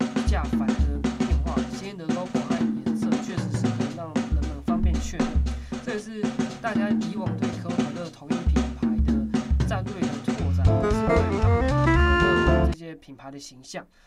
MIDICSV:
0, 0, Header, 1, 6, 480
1, 0, Start_track
1, 0, Key_signature, -1, "minor"
1, 0, Tempo, 259403
1, 20, Time_signature, 4, 2, 24, 8
1, 23567, End_track
2, 0, Start_track
2, 0, Title_t, "Tenor saxophone"
2, 0, Program_c, 0, 66
2, 20022, Note_on_c, 0, 56, 84
2, 20231, Note_on_c, 0, 57, 73
2, 20259, Note_off_c, 0, 56, 0
2, 20495, Note_off_c, 0, 57, 0
2, 20519, Note_on_c, 0, 58, 94
2, 20719, Note_on_c, 0, 57, 67
2, 20746, Note_off_c, 0, 58, 0
2, 20912, Note_on_c, 0, 55, 72
2, 20940, Note_off_c, 0, 57, 0
2, 21060, Note_on_c, 0, 57, 71
2, 21088, Note_off_c, 0, 55, 0
2, 21215, Note_on_c, 0, 58, 77
2, 21243, Note_off_c, 0, 57, 0
2, 21486, Note_on_c, 0, 60, 73
2, 21514, Note_off_c, 0, 58, 0
2, 21670, Note_on_c, 0, 62, 81
2, 21698, Note_off_c, 0, 60, 0
2, 21935, Note_off_c, 0, 62, 0
2, 21951, Note_on_c, 0, 64, 87
2, 22140, Note_on_c, 0, 65, 93
2, 22167, Note_off_c, 0, 64, 0
2, 23561, Note_off_c, 0, 65, 0
2, 23567, End_track
3, 0, Start_track
3, 0, Title_t, "Grand piano"
3, 0, Program_c, 1, 0
3, 19732, Note_on_c, 1, 50, 55
3, 19733, Note_on_c, 1, 57, 54
3, 19735, Note_on_c, 1, 53, 54
3, 19735, Note_on_c, 1, 60, 56
3, 19745, Note_on_c, 1, 64, 66
3, 19975, Note_off_c, 1, 50, 0
3, 19976, Note_off_c, 1, 57, 0
3, 19977, Note_off_c, 1, 53, 0
3, 19977, Note_off_c, 1, 60, 0
3, 19982, Note_off_c, 1, 64, 0
3, 20484, Note_on_c, 1, 50, 68
3, 20488, Note_on_c, 1, 53, 62
3, 20492, Note_on_c, 1, 60, 66
3, 20497, Note_on_c, 1, 64, 77
3, 20502, Note_on_c, 1, 57, 60
3, 20645, Note_off_c, 1, 50, 0
3, 20647, Note_off_c, 1, 53, 0
3, 20649, Note_off_c, 1, 60, 0
3, 20651, Note_off_c, 1, 64, 0
3, 20654, Note_off_c, 1, 57, 0
3, 22586, Note_on_c, 1, 50, 54
3, 22600, Note_on_c, 1, 55, 52
3, 22602, Note_on_c, 1, 65, 61
3, 22603, Note_on_c, 1, 57, 54
3, 22605, Note_on_c, 1, 58, 49
3, 23048, Note_off_c, 1, 50, 0
3, 23051, Note_off_c, 1, 57, 0
3, 23070, Note_off_c, 1, 55, 0
3, 23070, Note_on_c, 1, 53, 70
3, 23071, Note_off_c, 1, 65, 0
3, 23072, Note_off_c, 1, 58, 0
3, 23076, Note_on_c, 1, 50, 78
3, 23079, Note_on_c, 1, 57, 73
3, 23086, Note_on_c, 1, 60, 66
3, 23091, Note_on_c, 1, 64, 83
3, 23328, Note_off_c, 1, 53, 0
3, 23330, Note_off_c, 1, 50, 0
3, 23332, Note_off_c, 1, 57, 0
3, 23335, Note_off_c, 1, 60, 0
3, 23338, Note_off_c, 1, 64, 0
3, 23567, End_track
4, 0, Start_track
4, 0, Title_t, "Upright bass"
4, 0, Program_c, 2, 32
4, 19237, Note_on_c, 2, 41, 81
4, 19687, Note_off_c, 2, 41, 0
4, 19698, Note_on_c, 2, 44, 81
4, 19967, Note_off_c, 2, 44, 0
4, 20170, Note_on_c, 2, 45, 81
4, 20443, Note_off_c, 2, 45, 0
4, 20645, Note_on_c, 2, 41, 96
4, 21116, Note_off_c, 2, 41, 0
4, 21138, Note_on_c, 2, 43, 76
4, 21291, Note_off_c, 2, 43, 0
4, 21291, Note_on_c, 2, 41, 55
4, 21447, Note_off_c, 2, 41, 0
4, 21458, Note_on_c, 2, 38, 73
4, 21606, Note_off_c, 2, 38, 0
4, 21617, Note_on_c, 2, 36, 77
4, 22083, Note_off_c, 2, 36, 0
4, 22099, Note_on_c, 2, 38, 86
4, 22560, Note_off_c, 2, 38, 0
4, 22571, Note_on_c, 2, 40, 91
4, 23034, Note_off_c, 2, 40, 0
4, 23045, Note_on_c, 2, 38, 77
4, 23518, Note_off_c, 2, 38, 0
4, 23567, End_track
5, 0, Start_track
5, 0, Title_t, "Muted upright bass strokes"
5, 20007, Note_on_c, 9, 29, 36
5, 20192, Note_off_c, 9, 29, 0
5, 20467, Note_on_c, 9, 29, 38
5, 20652, Note_off_c, 9, 29, 0
5, 23567, End_track
6, 0, Start_track
6, 0, Title_t, "Drums"
6, 10, Note_on_c, 9, 38, 83
6, 195, Note_off_c, 9, 38, 0
6, 299, Note_on_c, 9, 38, 91
6, 484, Note_off_c, 9, 38, 0
6, 497, Note_on_c, 9, 44, 61
6, 498, Note_on_c, 9, 36, 78
6, 682, Note_off_c, 9, 44, 0
6, 684, Note_off_c, 9, 36, 0
6, 801, Note_on_c, 9, 38, 48
6, 976, Note_on_c, 9, 48, 99
6, 986, Note_off_c, 9, 38, 0
6, 1161, Note_off_c, 9, 48, 0
6, 1266, Note_on_c, 9, 38, 91
6, 1451, Note_off_c, 9, 38, 0
6, 1461, Note_on_c, 9, 36, 85
6, 1461, Note_on_c, 9, 44, 61
6, 1646, Note_off_c, 9, 36, 0
6, 1646, Note_off_c, 9, 44, 0
6, 1755, Note_on_c, 9, 48, 35
6, 1931, Note_on_c, 9, 38, 90
6, 1940, Note_off_c, 9, 48, 0
6, 2116, Note_off_c, 9, 38, 0
6, 2226, Note_on_c, 9, 38, 94
6, 2411, Note_off_c, 9, 38, 0
6, 2418, Note_on_c, 9, 44, 61
6, 2420, Note_on_c, 9, 36, 80
6, 2603, Note_off_c, 9, 44, 0
6, 2605, Note_off_c, 9, 36, 0
6, 2702, Note_on_c, 9, 38, 51
6, 2887, Note_off_c, 9, 38, 0
6, 2897, Note_on_c, 9, 38, 92
6, 3082, Note_off_c, 9, 38, 0
6, 3192, Note_on_c, 9, 38, 46
6, 3375, Note_on_c, 9, 44, 57
6, 3377, Note_off_c, 9, 38, 0
6, 3560, Note_off_c, 9, 44, 0
6, 3867, Note_on_c, 9, 38, 91
6, 4052, Note_off_c, 9, 38, 0
6, 4157, Note_on_c, 9, 38, 34
6, 4334, Note_on_c, 9, 44, 63
6, 4340, Note_off_c, 9, 38, 0
6, 4340, Note_on_c, 9, 38, 101
6, 4519, Note_off_c, 9, 44, 0
6, 4525, Note_off_c, 9, 38, 0
6, 4629, Note_on_c, 9, 38, 96
6, 4814, Note_off_c, 9, 38, 0
6, 4821, Note_on_c, 9, 48, 94
6, 5006, Note_off_c, 9, 48, 0
6, 5115, Note_on_c, 9, 48, 39
6, 5292, Note_on_c, 9, 44, 58
6, 5298, Note_off_c, 9, 48, 0
6, 5298, Note_on_c, 9, 48, 92
6, 5477, Note_off_c, 9, 44, 0
6, 5483, Note_off_c, 9, 48, 0
6, 5592, Note_on_c, 9, 48, 91
6, 5772, Note_on_c, 9, 38, 94
6, 5777, Note_off_c, 9, 48, 0
6, 5957, Note_off_c, 9, 38, 0
6, 6062, Note_on_c, 9, 38, 41
6, 6238, Note_on_c, 9, 44, 62
6, 6243, Note_on_c, 9, 43, 103
6, 6247, Note_off_c, 9, 38, 0
6, 6423, Note_off_c, 9, 44, 0
6, 6428, Note_off_c, 9, 43, 0
6, 6551, Note_on_c, 9, 43, 102
6, 6736, Note_off_c, 9, 43, 0
6, 6736, Note_on_c, 9, 38, 99
6, 6921, Note_off_c, 9, 38, 0
6, 7027, Note_on_c, 9, 38, 97
6, 7211, Note_on_c, 9, 44, 58
6, 7212, Note_off_c, 9, 38, 0
6, 7396, Note_off_c, 9, 44, 0
6, 7691, Note_on_c, 9, 38, 89
6, 7876, Note_off_c, 9, 38, 0
6, 7987, Note_on_c, 9, 36, 68
6, 8171, Note_on_c, 9, 44, 61
6, 8172, Note_off_c, 9, 36, 0
6, 8176, Note_on_c, 9, 38, 43
6, 8356, Note_off_c, 9, 44, 0
6, 8361, Note_off_c, 9, 38, 0
6, 8659, Note_on_c, 9, 48, 94
6, 8844, Note_off_c, 9, 48, 0
6, 8944, Note_on_c, 9, 36, 76
6, 9129, Note_off_c, 9, 36, 0
6, 9131, Note_on_c, 9, 44, 57
6, 9136, Note_on_c, 9, 38, 50
6, 9316, Note_off_c, 9, 44, 0
6, 9321, Note_off_c, 9, 38, 0
6, 9615, Note_on_c, 9, 38, 99
6, 9800, Note_off_c, 9, 38, 0
6, 9904, Note_on_c, 9, 36, 76
6, 10089, Note_off_c, 9, 36, 0
6, 10097, Note_on_c, 9, 44, 61
6, 10102, Note_on_c, 9, 38, 40
6, 10282, Note_off_c, 9, 44, 0
6, 10287, Note_off_c, 9, 38, 0
6, 10584, Note_on_c, 9, 38, 58
6, 10769, Note_off_c, 9, 38, 0
6, 10873, Note_on_c, 9, 38, 50
6, 11052, Note_on_c, 9, 44, 59
6, 11058, Note_off_c, 9, 38, 0
6, 11237, Note_off_c, 9, 44, 0
6, 11533, Note_on_c, 9, 38, 92
6, 11718, Note_off_c, 9, 38, 0
6, 11823, Note_on_c, 9, 38, 92
6, 12008, Note_off_c, 9, 38, 0
6, 12017, Note_on_c, 9, 44, 58
6, 12022, Note_on_c, 9, 38, 42
6, 12202, Note_off_c, 9, 44, 0
6, 12207, Note_off_c, 9, 38, 0
6, 12312, Note_on_c, 9, 38, 39
6, 12495, Note_on_c, 9, 48, 95
6, 12497, Note_off_c, 9, 38, 0
6, 12680, Note_off_c, 9, 48, 0
6, 12777, Note_on_c, 9, 48, 92
6, 12962, Note_off_c, 9, 48, 0
6, 12966, Note_on_c, 9, 44, 61
6, 12972, Note_on_c, 9, 38, 45
6, 13151, Note_off_c, 9, 44, 0
6, 13157, Note_off_c, 9, 38, 0
6, 13263, Note_on_c, 9, 48, 42
6, 13438, Note_on_c, 9, 43, 86
6, 13448, Note_off_c, 9, 48, 0
6, 13623, Note_off_c, 9, 43, 0
6, 13733, Note_on_c, 9, 38, 88
6, 13918, Note_off_c, 9, 38, 0
6, 13918, Note_on_c, 9, 44, 61
6, 13924, Note_on_c, 9, 43, 47
6, 14103, Note_off_c, 9, 44, 0
6, 14109, Note_off_c, 9, 43, 0
6, 14225, Note_on_c, 9, 38, 58
6, 14401, Note_off_c, 9, 38, 0
6, 14401, Note_on_c, 9, 38, 102
6, 14586, Note_off_c, 9, 38, 0
6, 14704, Note_on_c, 9, 38, 38
6, 14886, Note_on_c, 9, 44, 61
6, 14889, Note_off_c, 9, 38, 0
6, 15072, Note_off_c, 9, 44, 0
6, 15366, Note_on_c, 9, 38, 91
6, 15551, Note_off_c, 9, 38, 0
6, 15663, Note_on_c, 9, 36, 79
6, 15837, Note_on_c, 9, 44, 61
6, 15843, Note_on_c, 9, 38, 105
6, 15849, Note_off_c, 9, 36, 0
6, 16022, Note_off_c, 9, 44, 0
6, 16028, Note_off_c, 9, 38, 0
6, 16332, Note_on_c, 9, 48, 103
6, 16517, Note_off_c, 9, 48, 0
6, 16624, Note_on_c, 9, 36, 74
6, 16800, Note_on_c, 9, 44, 61
6, 16806, Note_on_c, 9, 48, 106
6, 16809, Note_off_c, 9, 36, 0
6, 16985, Note_off_c, 9, 44, 0
6, 16991, Note_off_c, 9, 48, 0
6, 17283, Note_on_c, 9, 38, 97
6, 17468, Note_off_c, 9, 38, 0
6, 17588, Note_on_c, 9, 36, 75
6, 17760, Note_on_c, 9, 44, 65
6, 17766, Note_on_c, 9, 43, 115
6, 17773, Note_off_c, 9, 36, 0
6, 17945, Note_off_c, 9, 44, 0
6, 17951, Note_off_c, 9, 43, 0
6, 18246, Note_on_c, 9, 38, 45
6, 18431, Note_off_c, 9, 38, 0
6, 18535, Note_on_c, 9, 38, 96
6, 18720, Note_off_c, 9, 38, 0
6, 18723, Note_on_c, 9, 44, 62
6, 18729, Note_on_c, 9, 38, 50
6, 18908, Note_off_c, 9, 44, 0
6, 18914, Note_off_c, 9, 38, 0
6, 19018, Note_on_c, 9, 38, 93
6, 19203, Note_off_c, 9, 38, 0
6, 19208, Note_on_c, 9, 51, 61
6, 19394, Note_off_c, 9, 51, 0
6, 19701, Note_on_c, 9, 44, 58
6, 19701, Note_on_c, 9, 51, 72
6, 19886, Note_off_c, 9, 44, 0
6, 19886, Note_off_c, 9, 51, 0
6, 20175, Note_on_c, 9, 51, 64
6, 20360, Note_off_c, 9, 51, 0
6, 20653, Note_on_c, 9, 44, 68
6, 20653, Note_on_c, 9, 51, 68
6, 20838, Note_off_c, 9, 44, 0
6, 20838, Note_off_c, 9, 51, 0
6, 20945, Note_on_c, 9, 51, 47
6, 20950, Note_on_c, 9, 38, 57
6, 21128, Note_off_c, 9, 51, 0
6, 21128, Note_on_c, 9, 51, 57
6, 21135, Note_off_c, 9, 38, 0
6, 21313, Note_off_c, 9, 51, 0
6, 21616, Note_on_c, 9, 44, 65
6, 21616, Note_on_c, 9, 51, 74
6, 21771, Note_on_c, 9, 38, 28
6, 21801, Note_off_c, 9, 44, 0
6, 21801, Note_off_c, 9, 51, 0
6, 21902, Note_on_c, 9, 51, 50
6, 21934, Note_off_c, 9, 38, 0
6, 21934, Note_on_c, 9, 38, 47
6, 22085, Note_off_c, 9, 51, 0
6, 22085, Note_on_c, 9, 51, 62
6, 22119, Note_off_c, 9, 38, 0
6, 22270, Note_off_c, 9, 51, 0
6, 22387, Note_on_c, 9, 36, 45
6, 22570, Note_on_c, 9, 44, 66
6, 22570, Note_on_c, 9, 51, 73
6, 22573, Note_off_c, 9, 36, 0
6, 22755, Note_off_c, 9, 44, 0
6, 22755, Note_off_c, 9, 51, 0
6, 22870, Note_on_c, 9, 51, 45
6, 22876, Note_on_c, 9, 38, 61
6, 23055, Note_off_c, 9, 51, 0
6, 23061, Note_off_c, 9, 38, 0
6, 23062, Note_on_c, 9, 51, 55
6, 23068, Note_on_c, 9, 38, 37
6, 23248, Note_off_c, 9, 51, 0
6, 23253, Note_off_c, 9, 38, 0
6, 23349, Note_on_c, 9, 36, 55
6, 23534, Note_off_c, 9, 36, 0
6, 23567, End_track
0, 0, End_of_file